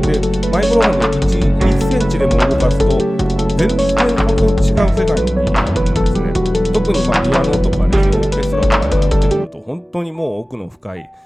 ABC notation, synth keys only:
X:1
M:4/4
L:1/8
Q:1/4=152
K:F#phr
V:1 name="Synth keys"
F A B c2 A3 | F A B c2 B A G | F A B c2 A3 | e A B c2 B A G |
F A B c2 B3 | G A B c2 B A G |]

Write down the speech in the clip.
で、マイクロフォンの1、1センチでも動かすと、全然本当に違う世界になるんですね。特にまピアノとかですねオーケストラとかになってくると本当にもう奥の深い、